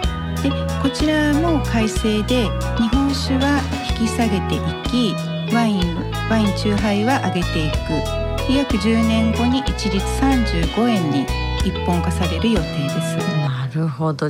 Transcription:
<<
  \new Staff \with { instrumentName = "Clean electric guitar" } { \time 6/8 \key e \major \tempo 4. = 62 dis''8 b'16 cis''8 b'16 dis''8 cis''16 b'8 fis'16 | dis''8 b'16 cis''8 b'16 dis''8 cis''16 b'8 fis'16 | b'16 a'16 gis'8 cis''16 b'16 dis''8 b'8 gis'8 | b'16 a'16 gis'8 cis''16 b'16 dis''8 cis''8 a'8 |
b'16 a'16 gis'8 cis''16 b'16 dis''8 b'8 gis'8 | b'16 a'16 gis''8 cis''16 b'16 dis''8 b'8 a'8 | b'16 a'16 gis'8 cis''16 b'16 e''8 b'8 gis'8 | }
  \new Staff \with { instrumentName = "Overdriven electric guitar" } { \time 6/8 \key e \major r2. | r2. | fis'4. dis''4 cis''8 | b'8 gis'8 a'8 fis''4 dis''8 |
e''4 b'8 cis''4 b'8 | a'4 gis'8 fis'4 b'8~ | b'4 dis''8 e''4 dis''8 | }
  \new Staff \with { instrumentName = "Clean electric guitar" } { \time 6/8 \key e \major << { <b dis' gis'>8 dis'8 a16 b16 dis'8 b8 dis'8 | <b dis' gis'>8 dis'8 b8 dis'8 a16 b16 dis'8 | r8 dis'2~ dis'8 | r8 e'4. e'8 cis'8 |
r8 e'4. e'8 a16 b16 | r8 dis'2~ dis'8 | r8 e'4. e'8 b8 | } \\ { e,4 e4 b,4 | e,4 e4 b,4 | e,4 e8 e,8 fis,8 gis,8 | a,4 e8 e4. |
e,4 e8 b,4. | b,4 fis8 b,8 cis8 dis8 | e,4 e8 b,4. | } >> }
  \new Staff \with { instrumentName = "Fingered electric bass" } { \clef bass \time 6/8 \key e \major e,4. b,,4. | b,,4. e,4. | e,4. e4. | a,,4. a,4 a,,8 |
e,,4. e,4. | b,,4. b,4 b,,8 | e,4. e4. | }
  \new DrumStaff \with { instrumentName = "Drums" } \drummode { \time 6/8 <hh bd>8 hh8 hh8 <hh bd sn>8 hh8 hh8 | <hh bd>8 hh8 hh8 <bd sn>16 sn8 sn16 sn16 sn16 | <hh bd>8 hh8 hh8 <hh bd sn>8 hh8 hh8 | <hh bd>8 hh8 hh8 <hh bd sn>8 hh8 hh8 |
<hh bd>8 hh8 hh8 <hh bd sn>8 hh8 hh8 | <hh bd>8 hh8 hh8 <hh bd sn>8 hh8 hh8 | <hh bd>8 hh8 hh8 <hh bd sn>8 hh8 hh8 | }
>>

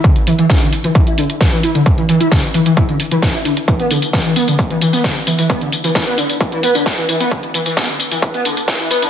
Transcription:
<<
  \new Staff \with { instrumentName = "Analog synth lead" } { \clef bass \time 4/4 \key c \major \tempo 4 = 132 d16 r16 e16 e16 e'16 d16 r16 e16 e16 e'16 d16 r16 e16 e16 e'16 d16 | r16 e16 e16 e'16 d16 r16 e16 e16 e'16 d16 r16 e16 e16 e'16 d16 r16 | e16 b16 d16 r16 e16 e16 b16 d16 r16 e16 e16 b16 d16 r16 e16 e16 | b16 d16 r16 e16 e16 b16 d16 r16 e16 e16 b16 d16 r16 e16 e16 b16 |
d16 r16 e16 e16 b16 d16 r16 e16 e16 b16 d16 r16 e16 e16 b16 d16 | }
  \new DrumStaff \with { instrumentName = "Drums" } \drummode { \time 4/4 <hh bd>16 hh16 hho16 hh16 <hh bd sn>16 hh16 hho16 hh16 <hh bd>16 hh16 hho16 hh16 <hh bd sn>16 hh16 hho16 hh16 | <hh bd>16 hh16 hho16 hh16 <hh bd sn>16 hh16 hho16 hh16 <hh bd>16 hh16 hho16 hh16 <hh bd sn>16 hh16 hho16 hh16 | <hh bd tamb>16 hh16 <hho tamb>16 <hh tamb>16 <hh bd sn>16 hh16 <hho tamb>16 <hh tamb>16 <hh bd tamb>16 hh16 <hho tamb>16 <hh tamb>16 <hh bd sn tamb>16 hh16 <hho tamb>16 <hh tamb>16 | <hh bd>16 hh16 <hho tamb>16 <hh tamb>16 <hh bd sn tamb>16 hh16 <hho tamb>16 <hh tamb>16 <hh bd tamb>16 hh16 <hho tamb>16 <hh tamb>16 <hh bd sn>16 hh16 <hho tamb>16 <hh tamb>16 |
<hh bd tamb>16 hh16 <hho tamb>16 <hh tamb>16 <hh bd sn>16 hh16 <hho tamb>16 <hh tamb>16 <hh bd tamb>16 hh16 <hho tamb>16 <hh tamb>16 <hh bd sn>16 hh16 <hho tamb>16 <hh tamb>16 | }
>>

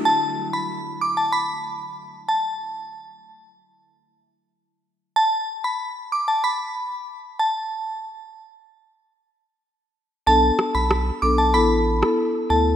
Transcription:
<<
  \new Staff \with { instrumentName = "Synth bell" } { \time 4/4 \key b \minor \tempo 4 = 94 a''16 r8 b''16 r8 d'''16 a''16 b''8. r8. a''16 r16 | r1 | a''16 r8 b''16 r8 d'''16 a''16 b''8. r8. a''16 r16 | r1 |
a''16 r8 b''16 r8 d'''16 a''16 b''8. r8. a''16 r16 | }
  \new Staff \with { instrumentName = "Marimba" } { \time 4/4 \key b \minor r1 | r1 | r1 | r1 |
<b d' a'>4. <b d' a'>8 <b e' a'>16 r8 <b e' a'>16 r8 <b e' a'>16 r16 | }
  \new Staff \with { instrumentName = "Sub bass" } { \clef bass \time 4/4 \key b \minor r1 | r1 | r1 | r1 |
b,,8 r16 b,,8. b,,8 a,,4 r8 d,8 | }
  \new DrumStaff \with { instrumentName = "Drums" } \drummode { \time 4/4 r4 r4 r4 r4 | r4 r4 r4 r4 | r4 r4 r4 r4 | r4 r4 r4 r4 |
r8 ss8 ss4 r8. ss16 r4 | }
>>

